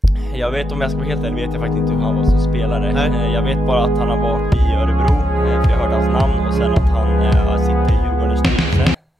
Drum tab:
SD |----------------|----------------|----------------|------------oo-o|
T2 |----------------|----------------|----------------|--------------o-|
BD |----------------|----------------|o---o---o---o---|o---o---o---o---|